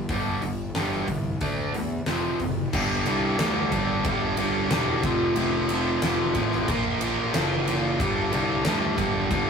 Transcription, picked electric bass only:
0.09 0.35 G1 medium
0.42 0.68 G1 medium
0.75 1.01 G1 medium
1.09 1.35 C2 medium
1.41 1.67 D2 medium
1.73 1.99 E2 medium
2.07 2.33 F1 medium
2.40 2.66 F#1 medium
2.74 3.04 G1 loud
3.06 3.37 C2 medium
3.39 3.69 D2 medium
3.72 4.03 G1 medium
4.05 4.35 G1 loud
4.37 4.68 G1 medium
4.69 5.00 E1 medium
5.04 5.34 F1 medium
5.36 5.98 F1 loud
6.03 6.33 F1 medium
6.35 6.68 A1 medium
6.68 7.30 A#1 loud
7.35 7.96 F#1 medium
7.99 8.30 G1 loud
8.34 8.63 C2 medium
8.65 8.96 D2 loud
8.99 9.29 G1 medium
9.31 9.49 G1 loud

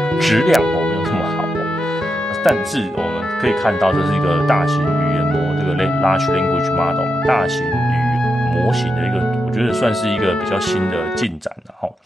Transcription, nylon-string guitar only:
0.00 0.11 F#4 medium
0.11 1.98 E3 medium
0.59 1.35 G#4 medium
1.06 1.82 G#3 medium
1.55 2.31 G#4 medium
2.02 2.78 G#3 medium
2.51 3.26 G#4 medium
2.98 3.73 G#3 medium
3.46 3.92 G#4 medium
3.93 5.76 D3 medium
4.40 5.14 G#4 medium
4.87 5.61 G#3 medium
5.34 5.80 G#4 medium
5.79 7.69 C#3 medium
6.28 7.05 A4 medium
6.76 7.53 A3 medium
7.25 7.73 A4 medium
7.73 9.64 B2 medium
8.24 9.01 A3 medium
8.73 9.50 F#3 medium
9.21 9.98 A3 medium
9.69 10.46 F#3 medium
10.18 10.95 A3 medium
10.67 11.24 F#3 medium
11.15 11.24 A3 medium

